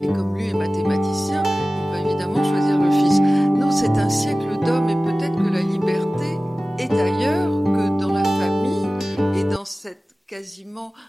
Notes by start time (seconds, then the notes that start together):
Already playing: G3 A4
0.08 G2
0.54 A4
0.85 G3
1.29 G4
1.45 A4
1.60 D3
2.05 A4
2.35 D3 G3 D4 G4
2.80 G4
3.10 G3
3.55 G4
3.85 A2
4.31 G4
4.62 E3
5.06 F#4
5.37 G3
5.81 A4
6.13 B2
6.58 F#4
6.89 G2 D4 A4
7.65 G3
8.09 G4
8.24 A4
8.83 B3
9.00 D4
9.17 G2 D4 A4